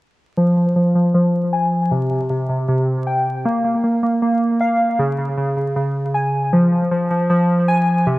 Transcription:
0, 0, Header, 1, 2, 480
1, 0, Start_track
1, 0, Key_signature, -4, "minor"
1, 0, Tempo, 384615
1, 467, Time_signature, 4, 2, 24, 8
1, 10217, End_track
2, 0, Start_track
2, 0, Title_t, "Synth keys"
2, 0, Program_c, 0, 88
2, 466, Note_on_c, 0, 53, 89
2, 691, Note_off_c, 0, 53, 0
2, 706, Note_on_c, 0, 53, 68
2, 932, Note_off_c, 0, 53, 0
2, 947, Note_on_c, 0, 53, 76
2, 1171, Note_off_c, 0, 53, 0
2, 1186, Note_on_c, 0, 53, 76
2, 1412, Note_off_c, 0, 53, 0
2, 1427, Note_on_c, 0, 53, 92
2, 1907, Note_on_c, 0, 80, 97
2, 2387, Note_off_c, 0, 53, 0
2, 2387, Note_off_c, 0, 80, 0
2, 2387, Note_on_c, 0, 48, 95
2, 2612, Note_off_c, 0, 48, 0
2, 2627, Note_on_c, 0, 48, 75
2, 2853, Note_off_c, 0, 48, 0
2, 2868, Note_on_c, 0, 48, 81
2, 3093, Note_off_c, 0, 48, 0
2, 3108, Note_on_c, 0, 48, 76
2, 3333, Note_off_c, 0, 48, 0
2, 3348, Note_on_c, 0, 48, 90
2, 3828, Note_on_c, 0, 79, 89
2, 4307, Note_on_c, 0, 58, 95
2, 4308, Note_off_c, 0, 48, 0
2, 4308, Note_off_c, 0, 79, 0
2, 4531, Note_off_c, 0, 58, 0
2, 4546, Note_on_c, 0, 58, 79
2, 4772, Note_off_c, 0, 58, 0
2, 4787, Note_on_c, 0, 58, 76
2, 5012, Note_off_c, 0, 58, 0
2, 5027, Note_on_c, 0, 58, 77
2, 5252, Note_off_c, 0, 58, 0
2, 5267, Note_on_c, 0, 58, 87
2, 5748, Note_on_c, 0, 77, 98
2, 6227, Note_off_c, 0, 58, 0
2, 6227, Note_on_c, 0, 49, 88
2, 6228, Note_off_c, 0, 77, 0
2, 6452, Note_off_c, 0, 49, 0
2, 6467, Note_on_c, 0, 49, 76
2, 6692, Note_off_c, 0, 49, 0
2, 6707, Note_on_c, 0, 49, 83
2, 6933, Note_off_c, 0, 49, 0
2, 6948, Note_on_c, 0, 49, 70
2, 7173, Note_off_c, 0, 49, 0
2, 7188, Note_on_c, 0, 49, 85
2, 7667, Note_on_c, 0, 80, 83
2, 8147, Note_off_c, 0, 80, 0
2, 8147, Note_on_c, 0, 53, 88
2, 8148, Note_off_c, 0, 49, 0
2, 8373, Note_off_c, 0, 53, 0
2, 8388, Note_on_c, 0, 53, 68
2, 8612, Note_off_c, 0, 53, 0
2, 8627, Note_on_c, 0, 53, 79
2, 8852, Note_off_c, 0, 53, 0
2, 8867, Note_on_c, 0, 53, 75
2, 9092, Note_off_c, 0, 53, 0
2, 9107, Note_on_c, 0, 53, 88
2, 9587, Note_on_c, 0, 80, 99
2, 10066, Note_on_c, 0, 48, 93
2, 10067, Note_off_c, 0, 53, 0
2, 10067, Note_off_c, 0, 80, 0
2, 10217, Note_off_c, 0, 48, 0
2, 10217, End_track
0, 0, End_of_file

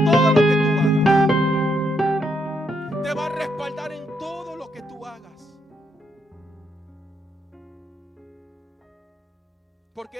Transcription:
0, 0, Header, 1, 3, 480
1, 0, Start_track
1, 0, Key_signature, -3, "minor"
1, 0, Tempo, 465116
1, 1091, Time_signature, 4, 2, 24, 8
1, 9171, End_track
2, 0, Start_track
2, 0, Title_t, "Steel-string acoustic guitar"
2, 0, Program_c, 0, 25
2, 133, Note_on_c, 0, 72, 82
2, 314, Note_off_c, 0, 72, 0
2, 373, Note_on_c, 0, 68, 68
2, 1051, Note_off_c, 0, 68, 0
2, 1093, Note_on_c, 0, 67, 98
2, 1274, Note_off_c, 0, 67, 0
2, 1333, Note_on_c, 0, 72, 80
2, 2011, Note_off_c, 0, 72, 0
2, 2053, Note_on_c, 0, 67, 87
2, 2234, Note_off_c, 0, 67, 0
2, 2291, Note_on_c, 0, 63, 81
2, 2742, Note_off_c, 0, 63, 0
2, 2772, Note_on_c, 0, 65, 77
2, 2953, Note_off_c, 0, 65, 0
2, 3011, Note_on_c, 0, 74, 79
2, 3193, Note_off_c, 0, 74, 0
2, 3251, Note_on_c, 0, 71, 84
2, 3930, Note_off_c, 0, 71, 0
2, 3970, Note_on_c, 0, 74, 71
2, 4152, Note_off_c, 0, 74, 0
2, 4213, Note_on_c, 0, 71, 81
2, 4891, Note_off_c, 0, 71, 0
2, 4935, Note_on_c, 0, 67, 101
2, 5115, Note_off_c, 0, 67, 0
2, 5172, Note_on_c, 0, 72, 77
2, 5851, Note_off_c, 0, 72, 0
2, 5891, Note_on_c, 0, 67, 82
2, 6073, Note_off_c, 0, 67, 0
2, 6130, Note_on_c, 0, 65, 80
2, 6313, Note_off_c, 0, 65, 0
2, 6369, Note_on_c, 0, 67, 68
2, 6821, Note_off_c, 0, 67, 0
2, 9171, End_track
3, 0, Start_track
3, 0, Title_t, "Tine electric piano"
3, 0, Program_c, 1, 4
3, 0, Control_c, 1, 64, 127
3, 0, Note_on_c, 1, 51, 65
3, 0, Note_on_c, 1, 56, 60
3, 0, Note_on_c, 1, 60, 64
3, 0, Note_on_c, 1, 68, 75
3, 797, Note_off_c, 1, 51, 0
3, 811, Note_off_c, 1, 56, 0
3, 824, Note_off_c, 1, 60, 0
3, 832, Note_on_c, 1, 51, 51
3, 838, Note_off_c, 1, 68, 0
3, 845, Note_on_c, 1, 56, 42
3, 859, Note_on_c, 1, 60, 43
3, 872, Note_on_c, 1, 68, 50
3, 1039, Note_off_c, 1, 51, 0
3, 1052, Note_on_c, 1, 51, 66
3, 1079, Note_on_c, 1, 55, 62
3, 1088, Note_off_c, 1, 56, 0
3, 1095, Note_off_c, 1, 60, 0
3, 1102, Note_off_c, 1, 68, 0
3, 1106, Control_c, 1, 64, 0
3, 1106, Note_on_c, 1, 60, 67
3, 1133, Note_on_c, 1, 67, 70
3, 1296, Control_c, 1, 64, 127
3, 2953, Note_off_c, 1, 51, 0
3, 2966, Note_off_c, 1, 55, 0
3, 2971, Note_on_c, 1, 50, 71
3, 2980, Note_off_c, 1, 60, 0
3, 2994, Note_off_c, 1, 67, 0
3, 2997, Note_on_c, 1, 55, 59
3, 3022, Control_c, 1, 64, 0
3, 3024, Note_on_c, 1, 59, 63
3, 3051, Note_on_c, 1, 67, 80
3, 3226, Control_c, 1, 64, 127
3, 4872, Note_off_c, 1, 50, 0
3, 4886, Note_off_c, 1, 55, 0
3, 4891, Note_on_c, 1, 51, 70
3, 4900, Note_off_c, 1, 59, 0
3, 4913, Note_off_c, 1, 67, 0
3, 4917, Note_on_c, 1, 55, 65
3, 4944, Note_on_c, 1, 60, 66
3, 4946, Control_c, 1, 64, 0
3, 4971, Note_on_c, 1, 67, 79
3, 5096, Control_c, 1, 64, 127
3, 6557, Note_off_c, 1, 51, 0
3, 6571, Note_off_c, 1, 55, 0
3, 6584, Note_off_c, 1, 60, 0
3, 6591, Note_on_c, 1, 51, 49
3, 6598, Note_off_c, 1, 67, 0
3, 6605, Note_on_c, 1, 55, 46
3, 6618, Note_on_c, 1, 60, 44
3, 6631, Note_on_c, 1, 67, 52
3, 6841, Note_off_c, 1, 51, 0
3, 6848, Note_off_c, 1, 55, 0
3, 6855, Note_off_c, 1, 60, 0
3, 6861, Note_off_c, 1, 67, 0
3, 6866, Control_c, 1, 64, 0
3, 9171, End_track
0, 0, End_of_file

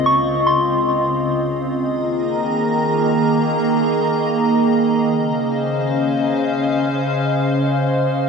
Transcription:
0, 0, Header, 1, 3, 480
1, 0, Start_track
1, 0, Tempo, 500000
1, 7956, End_track
2, 0, Start_track
2, 0, Title_t, "Synth bell"
2, 0, Program_c, 0, 98
2, 58, Note_on_c, 0, 85, 94
2, 429, Note_off_c, 0, 85, 0
2, 448, Note_on_c, 0, 84, 83
2, 1205, Note_off_c, 0, 84, 0
2, 7956, End_track
3, 0, Start_track
3, 0, Title_t, "Ambient pad"
3, 0, Program_c, 1, 92
3, 0, Note_on_c, 1, 37, 82
3, 0, Note_on_c, 1, 49, 74
3, 0, Note_on_c, 1, 60, 74
3, 0, Note_on_c, 1, 65, 76
3, 0, Note_on_c, 1, 75, 91
3, 1610, Note_off_c, 1, 37, 0
3, 1610, Note_off_c, 1, 49, 0
3, 1610, Note_off_c, 1, 60, 0
3, 1610, Note_off_c, 1, 65, 0
3, 1610, Note_off_c, 1, 75, 0
3, 1642, Note_on_c, 1, 51, 82
3, 1642, Note_on_c, 1, 58, 74
3, 1642, Note_on_c, 1, 68, 75
3, 1642, Note_on_c, 1, 75, 77
3, 1643, Note_on_c, 1, 82, 89
3, 4788, Note_off_c, 1, 51, 0
3, 4788, Note_off_c, 1, 58, 0
3, 4788, Note_off_c, 1, 68, 0
3, 4788, Note_off_c, 1, 82, 0
3, 4818, Note_on_c, 1, 49, 80
3, 4818, Note_on_c, 1, 61, 78
3, 4818, Note_on_c, 1, 72, 76
3, 4818, Note_on_c, 1, 77, 89
3, 7956, Note_off_c, 1, 49, 0
3, 7956, Note_off_c, 1, 61, 0
3, 7956, Note_off_c, 1, 72, 0
3, 7956, Note_off_c, 1, 75, 0
3, 7956, Note_off_c, 1, 77, 0
3, 7956, End_track
0, 0, End_of_file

